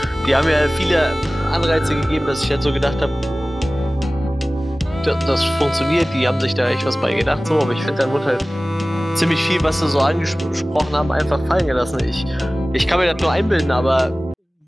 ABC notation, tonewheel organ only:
X:1
M:12/8
L:1/8
Q:3/8=50
K:Amix
V:1 name="Tonewheel organ"
[B,CG]12 | [C,G,B]12 | [F,=CE]12 |]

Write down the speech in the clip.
die haben ja viele Anreize gegeben, dass ich halt so gedacht habe, das funktioniert. Die haben sich da echt was bei gedacht, so. Aber ich finde, dann wurde halt ziemlich viel, was sie so angesprochen haben, einfach fallen gelassen. Ich, ich kann mir das nur einbilden, aber